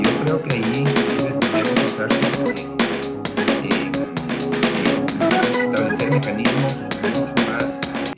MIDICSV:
0, 0, Header, 1, 5, 480
1, 0, Start_track
1, 0, Key_signature, 4, "minor"
1, 0, Tempo, 458015
1, 526, Time_signature, 4, 2, 24, 8
1, 8520, End_track
2, 0, Start_track
2, 0, Title_t, "Ambient pad"
2, 0, Program_c, 0, 92
2, 0, Note_on_c, 0, 52, 74
2, 0, Note_on_c, 0, 59, 67
2, 0, Note_on_c, 0, 61, 68
2, 0, Note_on_c, 0, 68, 82
2, 6263, Note_off_c, 0, 68, 0
2, 6286, Note_on_c, 0, 73, 81
2, 8520, Note_off_c, 0, 52, 0
2, 8520, Note_off_c, 0, 59, 0
2, 8520, Note_off_c, 0, 61, 0
2, 8520, Note_off_c, 0, 73, 0
2, 8520, End_track
3, 0, Start_track
3, 0, Title_t, "Tonewheel organ"
3, 0, Program_c, 1, 16
3, 282, Note_on_c, 1, 49, 71
3, 387, Note_off_c, 1, 49, 0
3, 1245, Note_on_c, 1, 49, 77
3, 1348, Note_off_c, 1, 49, 0
3, 1369, Note_on_c, 1, 49, 75
3, 1464, Note_off_c, 1, 49, 0
3, 1607, Note_on_c, 1, 52, 76
3, 1703, Note_off_c, 1, 52, 0
3, 1721, Note_on_c, 1, 47, 73
3, 1837, Note_off_c, 1, 47, 0
3, 1843, Note_on_c, 1, 49, 70
3, 1956, Note_off_c, 1, 49, 0
3, 2202, Note_on_c, 1, 49, 77
3, 2307, Note_off_c, 1, 49, 0
3, 2330, Note_on_c, 1, 49, 74
3, 2387, Note_off_c, 1, 49, 0
3, 2451, Note_on_c, 1, 49, 83
3, 2568, Note_off_c, 1, 49, 0
3, 2574, Note_on_c, 1, 59, 78
3, 2629, Note_off_c, 1, 59, 0
3, 3537, Note_on_c, 1, 56, 74
3, 3590, Note_off_c, 1, 56, 0
3, 3650, Note_on_c, 1, 49, 77
3, 3751, Note_off_c, 1, 49, 0
3, 4130, Note_on_c, 1, 49, 74
3, 4231, Note_off_c, 1, 49, 0
3, 5085, Note_on_c, 1, 49, 73
3, 5189, Note_off_c, 1, 49, 0
3, 5212, Note_on_c, 1, 49, 76
3, 5305, Note_off_c, 1, 49, 0
3, 5458, Note_on_c, 1, 52, 75
3, 5548, Note_off_c, 1, 52, 0
3, 5567, Note_on_c, 1, 54, 95
3, 5669, Note_off_c, 1, 54, 0
3, 5694, Note_on_c, 1, 47, 89
3, 5796, Note_off_c, 1, 47, 0
3, 5807, Note_on_c, 1, 59, 98
3, 5926, Note_off_c, 1, 59, 0
3, 5932, Note_on_c, 1, 47, 73
3, 6025, Note_off_c, 1, 47, 0
3, 6048, Note_on_c, 1, 49, 76
3, 6167, Note_off_c, 1, 49, 0
3, 6175, Note_on_c, 1, 56, 78
3, 6230, Note_off_c, 1, 56, 0
3, 6290, Note_on_c, 1, 49, 79
3, 6408, Note_off_c, 1, 49, 0
3, 6412, Note_on_c, 1, 59, 76
3, 6468, Note_off_c, 1, 59, 0
3, 7374, Note_on_c, 1, 56, 73
3, 7429, Note_off_c, 1, 56, 0
3, 7487, Note_on_c, 1, 49, 78
3, 7590, Note_off_c, 1, 49, 0
3, 7966, Note_on_c, 1, 49, 77
3, 8069, Note_off_c, 1, 49, 0
3, 8520, End_track
4, 0, Start_track
4, 0, Title_t, "Picked electric bass"
4, 0, Program_c, 2, 34
4, 0, Note_on_c, 2, 37, 109
4, 370, Note_off_c, 2, 37, 0
4, 525, Note_on_c, 2, 37, 95
4, 1332, Note_off_c, 2, 37, 0
4, 1368, Note_on_c, 2, 32, 90
4, 1688, Note_off_c, 2, 32, 0
4, 2447, Note_on_c, 2, 37, 99
4, 3253, Note_off_c, 2, 37, 0
4, 3290, Note_on_c, 2, 32, 89
4, 3610, Note_off_c, 2, 32, 0
4, 3644, Note_on_c, 2, 37, 106
4, 4212, Note_off_c, 2, 37, 0
4, 4367, Note_on_c, 2, 37, 102
4, 5173, Note_off_c, 2, 37, 0
4, 5209, Note_on_c, 2, 32, 85
4, 5529, Note_off_c, 2, 32, 0
4, 6170, Note_on_c, 2, 40, 90
4, 6263, Note_off_c, 2, 40, 0
4, 6284, Note_on_c, 2, 37, 95
4, 7092, Note_off_c, 2, 37, 0
4, 7127, Note_on_c, 2, 32, 85
4, 7448, Note_off_c, 2, 32, 0
4, 7484, Note_on_c, 2, 37, 106
4, 8052, Note_off_c, 2, 37, 0
4, 8202, Note_on_c, 2, 37, 102
4, 8520, Note_off_c, 2, 37, 0
4, 8520, End_track
5, 0, Start_track
5, 0, Title_t, "Drums"
5, 46, Note_on_c, 9, 38, 109
5, 46, Note_on_c, 9, 42, 84
5, 151, Note_off_c, 9, 38, 0
5, 151, Note_off_c, 9, 42, 0
5, 285, Note_on_c, 9, 36, 90
5, 286, Note_on_c, 9, 42, 62
5, 390, Note_off_c, 9, 36, 0
5, 391, Note_off_c, 9, 42, 0
5, 526, Note_on_c, 9, 36, 114
5, 528, Note_on_c, 9, 42, 82
5, 631, Note_off_c, 9, 36, 0
5, 633, Note_off_c, 9, 42, 0
5, 658, Note_on_c, 9, 38, 45
5, 762, Note_off_c, 9, 38, 0
5, 771, Note_on_c, 9, 42, 71
5, 875, Note_off_c, 9, 42, 0
5, 896, Note_on_c, 9, 38, 41
5, 1001, Note_off_c, 9, 38, 0
5, 1008, Note_on_c, 9, 38, 109
5, 1008, Note_on_c, 9, 42, 88
5, 1112, Note_off_c, 9, 38, 0
5, 1112, Note_off_c, 9, 42, 0
5, 1133, Note_on_c, 9, 38, 55
5, 1238, Note_off_c, 9, 38, 0
5, 1247, Note_on_c, 9, 36, 91
5, 1247, Note_on_c, 9, 42, 66
5, 1351, Note_off_c, 9, 36, 0
5, 1352, Note_off_c, 9, 42, 0
5, 1487, Note_on_c, 9, 38, 102
5, 1487, Note_on_c, 9, 42, 77
5, 1592, Note_off_c, 9, 38, 0
5, 1592, Note_off_c, 9, 42, 0
5, 1614, Note_on_c, 9, 38, 40
5, 1719, Note_off_c, 9, 38, 0
5, 1727, Note_on_c, 9, 38, 41
5, 1727, Note_on_c, 9, 42, 70
5, 1832, Note_off_c, 9, 38, 0
5, 1832, Note_off_c, 9, 42, 0
5, 1851, Note_on_c, 9, 38, 114
5, 1955, Note_off_c, 9, 38, 0
5, 1966, Note_on_c, 9, 42, 84
5, 2071, Note_off_c, 9, 42, 0
5, 2206, Note_on_c, 9, 38, 103
5, 2206, Note_on_c, 9, 42, 78
5, 2311, Note_off_c, 9, 38, 0
5, 2311, Note_off_c, 9, 42, 0
5, 2332, Note_on_c, 9, 38, 102
5, 2332, Note_on_c, 9, 42, 75
5, 2436, Note_off_c, 9, 38, 0
5, 2436, Note_off_c, 9, 42, 0
5, 2446, Note_on_c, 9, 42, 83
5, 2447, Note_on_c, 9, 36, 109
5, 2550, Note_off_c, 9, 42, 0
5, 2552, Note_off_c, 9, 36, 0
5, 2574, Note_on_c, 9, 42, 45
5, 2679, Note_off_c, 9, 42, 0
5, 2688, Note_on_c, 9, 42, 70
5, 2793, Note_off_c, 9, 42, 0
5, 2929, Note_on_c, 9, 38, 117
5, 2929, Note_on_c, 9, 42, 87
5, 3034, Note_off_c, 9, 38, 0
5, 3034, Note_off_c, 9, 42, 0
5, 3056, Note_on_c, 9, 38, 45
5, 3161, Note_off_c, 9, 38, 0
5, 3169, Note_on_c, 9, 42, 67
5, 3274, Note_off_c, 9, 42, 0
5, 3408, Note_on_c, 9, 36, 112
5, 3410, Note_on_c, 9, 42, 82
5, 3513, Note_off_c, 9, 36, 0
5, 3514, Note_off_c, 9, 42, 0
5, 3534, Note_on_c, 9, 38, 50
5, 3639, Note_off_c, 9, 38, 0
5, 3646, Note_on_c, 9, 38, 102
5, 3646, Note_on_c, 9, 42, 75
5, 3751, Note_off_c, 9, 38, 0
5, 3751, Note_off_c, 9, 42, 0
5, 3888, Note_on_c, 9, 38, 100
5, 3888, Note_on_c, 9, 42, 80
5, 3993, Note_off_c, 9, 38, 0
5, 3993, Note_off_c, 9, 42, 0
5, 4127, Note_on_c, 9, 36, 94
5, 4128, Note_on_c, 9, 42, 65
5, 4232, Note_off_c, 9, 36, 0
5, 4233, Note_off_c, 9, 42, 0
5, 4368, Note_on_c, 9, 36, 109
5, 4370, Note_on_c, 9, 42, 85
5, 4472, Note_off_c, 9, 36, 0
5, 4474, Note_off_c, 9, 42, 0
5, 4499, Note_on_c, 9, 38, 45
5, 4604, Note_off_c, 9, 38, 0
5, 4612, Note_on_c, 9, 42, 64
5, 4717, Note_off_c, 9, 42, 0
5, 4738, Note_on_c, 9, 38, 41
5, 4842, Note_off_c, 9, 38, 0
5, 4851, Note_on_c, 9, 38, 116
5, 4851, Note_on_c, 9, 42, 88
5, 4956, Note_off_c, 9, 38, 0
5, 4956, Note_off_c, 9, 42, 0
5, 4976, Note_on_c, 9, 38, 56
5, 5081, Note_off_c, 9, 38, 0
5, 5088, Note_on_c, 9, 38, 103
5, 5088, Note_on_c, 9, 42, 80
5, 5193, Note_off_c, 9, 38, 0
5, 5193, Note_off_c, 9, 42, 0
5, 5327, Note_on_c, 9, 36, 100
5, 5328, Note_on_c, 9, 42, 84
5, 5432, Note_off_c, 9, 36, 0
5, 5432, Note_off_c, 9, 42, 0
5, 5452, Note_on_c, 9, 38, 38
5, 5557, Note_off_c, 9, 38, 0
5, 5565, Note_on_c, 9, 38, 101
5, 5565, Note_on_c, 9, 42, 75
5, 5669, Note_off_c, 9, 38, 0
5, 5669, Note_off_c, 9, 42, 0
5, 5688, Note_on_c, 9, 38, 102
5, 5688, Note_on_c, 9, 42, 77
5, 5793, Note_off_c, 9, 38, 0
5, 5793, Note_off_c, 9, 42, 0
5, 5800, Note_on_c, 9, 42, 84
5, 5905, Note_off_c, 9, 42, 0
5, 6042, Note_on_c, 9, 42, 67
5, 6147, Note_off_c, 9, 42, 0
5, 6282, Note_on_c, 9, 42, 84
5, 6284, Note_on_c, 9, 36, 114
5, 6387, Note_off_c, 9, 42, 0
5, 6389, Note_off_c, 9, 36, 0
5, 6410, Note_on_c, 9, 42, 43
5, 6514, Note_off_c, 9, 42, 0
5, 6526, Note_on_c, 9, 42, 67
5, 6631, Note_off_c, 9, 42, 0
5, 6762, Note_on_c, 9, 38, 115
5, 6762, Note_on_c, 9, 42, 84
5, 6867, Note_off_c, 9, 38, 0
5, 6867, Note_off_c, 9, 42, 0
5, 6890, Note_on_c, 9, 38, 45
5, 6995, Note_off_c, 9, 38, 0
5, 7007, Note_on_c, 9, 42, 68
5, 7111, Note_off_c, 9, 42, 0
5, 7245, Note_on_c, 9, 36, 104
5, 7245, Note_on_c, 9, 42, 84
5, 7350, Note_off_c, 9, 36, 0
5, 7350, Note_off_c, 9, 42, 0
5, 7372, Note_on_c, 9, 38, 49
5, 7477, Note_off_c, 9, 38, 0
5, 7488, Note_on_c, 9, 42, 68
5, 7593, Note_off_c, 9, 42, 0
5, 7725, Note_on_c, 9, 38, 114
5, 7725, Note_on_c, 9, 42, 88
5, 7830, Note_off_c, 9, 38, 0
5, 7830, Note_off_c, 9, 42, 0
5, 7965, Note_on_c, 9, 36, 91
5, 7965, Note_on_c, 9, 42, 66
5, 8070, Note_off_c, 9, 36, 0
5, 8070, Note_off_c, 9, 42, 0
5, 8202, Note_on_c, 9, 42, 88
5, 8204, Note_on_c, 9, 36, 105
5, 8306, Note_off_c, 9, 42, 0
5, 8309, Note_off_c, 9, 36, 0
5, 8329, Note_on_c, 9, 38, 43
5, 8434, Note_off_c, 9, 38, 0
5, 8444, Note_on_c, 9, 42, 68
5, 8520, Note_off_c, 9, 42, 0
5, 8520, End_track
0, 0, End_of_file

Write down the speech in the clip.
yo creo que ahí inclusive tendría que pensarse en, establecer mecanismos mucho más eh,